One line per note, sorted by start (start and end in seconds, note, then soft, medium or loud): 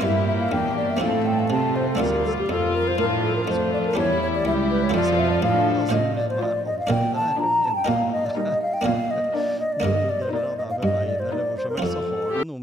0.00 0.48 G2 soft
0.00 0.51 G2 soft
0.00 0.96 A#3 soft
0.00 1.02 A#3 soft
0.00 0.97 E4 soft
0.00 0.53 E4 soft
0.00 0.51 G4 soft
0.00 0.98 A#4 soft
0.00 0.27 E5 soft
0.28 0.33 E5 medium
0.40 0.51 F5 medium
0.52 0.97 E2 soft
0.52 1.01 E2 soft
0.52 1.02 D4 soft
0.52 1.01 G4 soft
0.52 0.76 G5 medium
0.77 0.91 D5 medium
0.90 1.01 E5 soft
0.97 1.94 A3 soft
0.97 1.96 C4 soft
0.97 1.97 F4 soft
1.01 1.47 A2 soft
1.01 1.50 A2 medium
1.01 1.98 A3 soft
1.01 1.51 C4 soft
1.01 1.51 A4 soft
1.01 1.28 F5 medium
1.26 1.41 G5 medium
1.39 1.51 F5 medium
1.50 1.96 C3 soft
1.50 2.01 C3 soft
1.50 2.00 C4 soft
1.50 1.99 F4 soft
1.50 1.77 A5 medium
1.76 1.88 C5 medium
1.90 2.03 A4 medium
1.95 3.90 A3 soft
1.95 3.91 D4 soft
1.95 3.92 F4 soft
2.00 2.45 D2 soft
2.00 2.49 D2 soft
2.00 2.50 G3 soft
2.00 2.97 F4 soft
2.00 3.97 F4 soft
2.00 2.26 A#4 medium
2.26 2.32 A4 medium
2.39 2.52 G4 medium
2.49 2.95 F2 soft
2.49 2.98 F2 soft
2.49 2.97 F3 soft
2.49 2.77 A4 medium
2.75 2.89 A#4 medium
2.88 2.99 C5 medium
2.98 3.44 A2 soft
2.98 3.47 A2 medium
2.98 3.47 F3 soft
2.98 3.47 D4 soft
2.98 3.05 A#4 medium
3.24 3.35 A4 medium
3.36 3.41 A#4 medium
3.47 3.93 F2 soft
3.47 3.96 F2 soft
3.47 3.97 A3 soft
3.47 3.96 D4 soft
3.47 3.72 C5 medium
3.73 3.79 D5 medium
3.85 3.97 A#4 medium
3.94 4.41 E2 soft
3.94 4.45 E2 soft
3.94 4.94 G3 soft
3.94 4.90 C#4 soft
3.94 4.45 E4 soft
3.94 4.44 E4 soft
3.94 4.91 G4 soft
3.98 4.21 C#5 medium
4.22 4.27 C#5 medium
4.35 4.46 D5 medium
4.45 4.90 C#2 soft
4.45 4.94 C#2 medium
4.45 4.93 E4 soft
4.45 4.94 G4 medium
4.45 4.53 E5 medium
4.71 4.84 B4 medium
4.83 4.94 C#5 medium
4.90 5.87 F4 soft
4.90 5.87 A4 soft
4.94 5.39 F2 soft
4.94 5.43 F2 medium
4.94 5.42 F3 medium
4.94 5.44 F4 medium
4.94 5.42 A4 soft
4.94 5.21 D5 medium
5.19 5.33 E5 medium
5.31 5.42 D5 medium
5.43 5.88 A2 soft
5.43 5.91 A2 medium
5.43 5.91 F3 soft
5.43 5.92 D4 soft
5.43 5.91 A4 soft
5.43 5.67 F5 medium
5.89 6.30 A2 soft
5.89 6.31 A2 medium
5.89 6.86 F4 soft
5.89 6.86 C5 soft
5.89 6.15 D#5 medium
6.16 6.28 D5 medium
6.29 6.43 C5 medium
6.40 6.77 F3 medium
6.40 6.78 F4 soft
6.40 6.77 C5 medium
6.40 6.66 D5 medium
6.66 6.78 D#5 medium
6.79 6.93 F5 medium
6.87 7.28 A#2 soft
6.87 7.29 A#2 medium
6.87 7.83 D4 soft
6.87 7.84 A#4 soft
6.91 7.15 G5 medium
7.16 7.39 A5 medium
7.39 7.75 F3 soft
7.39 7.75 D4 medium
7.39 7.75 A#4 soft
7.39 7.66 A#5 medium
7.64 7.75 A5 medium
7.76 7.90 G5 medium
7.85 8.26 A#2 soft
7.85 8.27 A#2 medium
7.85 8.81 D#4 soft
7.85 8.82 A#4 soft
7.85 8.12 F5 medium
8.12 8.27 D#5 medium
8.26 8.36 D5 medium
8.37 8.74 G3 medium
8.37 8.73 D#4 soft
8.37 8.73 A#4 medium
8.37 8.61 D#5 medium
8.62 8.75 F5 medium
8.74 8.87 G5 medium
8.81 9.79 A#3 soft
8.81 9.80 D4 soft
8.81 9.80 A#4 soft
8.85 9.24 A#2 soft
8.85 9.25 A#2 medium
8.85 9.12 F5 medium
9.11 9.36 D#5 medium
9.34 9.72 A#3 soft
9.34 9.71 D4 soft
9.34 9.71 A#4 soft
9.34 9.59 D5 medium
9.60 9.74 D#5 medium
9.72 9.85 D5 medium
9.80 11.77 A#3 soft
9.80 11.77 D#4 soft
9.80 11.78 A#4 soft
9.80 10.11 D#5 medium
9.85 10.22 G2 soft
9.85 10.23 G2 medium
10.09 10.23 D5 medium
10.22 10.33 C5 medium
10.33 10.70 A#3 medium
10.33 10.70 D#4 soft
10.33 10.70 A#4 medium
10.33 10.57 D5 medium
10.58 10.63 D#5 medium
10.70 10.76 F5 medium
10.83 11.21 G2 soft
10.83 11.22 G2 medium
10.83 11.06 D#5 medium
11.07 11.21 D5 medium
11.20 11.33 C5 medium
11.32 11.70 A#3 soft
11.32 11.70 D#4 soft
11.32 11.70 A#4 soft
11.32 11.57 D5 medium
11.57 11.69 C5 medium
11.70 11.76 A#4 medium
11.78 12.43 C4 soft
11.78 12.43 F4 soft
11.82 12.22 F2 soft
11.82 12.23 F2 soft
11.82 12.43 A4 medium
12.33 12.43 C4 soft
12.33 12.43 F4 soft
12.33 12.43 G4 medium